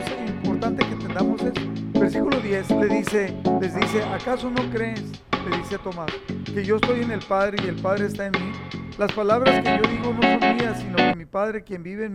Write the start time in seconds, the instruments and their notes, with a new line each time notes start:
0.07 kick, closed hi-hat
0.27 fingered electric bass F#1, closed hi-hat
0.44 fingered electric bass G#1, clean electric guitar F#3 A3 C#4 F#4, closed hi-hat
0.62 clean electric guitar F#3 A3 C#4 F#4, closed hi-hat
0.81 fingered electric bass A1, kick, cross-stick, closed hi-hat
1.00 closed hi-hat
1.19 clean electric guitar F#3 A3 C#4 F#4, closed hi-hat
1.38 clean electric guitar F#3 A3 C#4 F#4, closed hi-hat
1.56 fingered electric bass A1, kick, closed hi-hat
1.76 closed hi-hat
1.95 fingered electric bass G#1, clean electric guitar A3 C#4 E4 A4, closed hi-hat
2.13 clean electric guitar A3 C#4 E4 A4, closed hi-hat
2.32 fingered electric bass F#1, kick, cross-stick, closed hi-hat
2.52 closed hi-hat
2.69 fingered electric bass F1, clean electric guitar A3 C#4 E4 A4, closed hi-hat
2.90 clean electric guitar A3 C#4 E4 A4, closed hi-hat
3.07 kick, closed hi-hat
3.27 fingered electric bass F#1, closed hi-hat
3.45 fingered electric bass G#1, clean electric guitar F#3 A3 C#4 F#4, closed hi-hat
3.63 closed hi-hat
3.82 fingered electric bass A1, kick, cross-stick, closed hi-hat
4.01 closed hi-hat
4.20 closed hi-hat
4.39 closed hi-hat
4.56 fingered electric bass B1, kick, closed hi-hat
4.77 closed hi-hat
4.96 fingered electric bass G#1, closed hi-hat
5.14 closed hi-hat
5.33 fingered electric bass F#1, kick, cross-stick, closed hi-hat
5.52 cross-stick, closed hi-hat
5.71 closed hi-hat
5.92 closed hi-hat
6.08 kick, closed hi-hat
6.28 fingered electric bass F#1, closed hi-hat
6.46 fingered electric bass G#1, closed hi-hat
6.64 closed hi-hat
6.83 fingered electric bass A1, kick, cross-stick, closed hi-hat
7.02 closed hi-hat
7.21 closed hi-hat
7.41 closed hi-hat
7.57 fingered electric bass A1, kick, closed hi-hat
7.78 closed hi-hat
7.97 fingered electric bass G#1, closed hi-hat
8.15 closed hi-hat
8.34 fingered electric bass F#1, kick, cross-stick, closed hi-hat
8.54 closed hi-hat
8.71 fingered electric bass F1, closed hi-hat
8.92 closed hi-hat
9.09 kick, closed hi-hat
9.30 fingered electric bass F#1, closed hi-hat
9.46 fingered electric bass G#1, clean electric guitar F#3 A3 C#4 F#4, closed hi-hat
9.65 clean electric guitar F#3 A3 C#4 F#4, closed hi-hat
9.84 fingered electric bass A1, kick, cross-stick, closed hi-hat
10.03 closed hi-hat
10.22 clean electric guitar F#3 A3 C#4 F#4, closed hi-hat
10.41 clean electric guitar F#3 A3 C#4 F#4, closed hi-hat
10.59 fingered electric bass B1, kick, closed hi-hat
10.80 closed hi-hat
10.98 fingered electric bass G#1, clean electric guitar F#3 B3 D4 F#4, closed hi-hat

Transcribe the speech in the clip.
importante que entendamos esto. Versículo 10 le dice, les dice, ¿acaso no crees? Le dice a Tomás, que yo estoy en el Padre y el Padre está en mí. Las palabras que yo digo no son mías, sino que mi Padre, quien vive en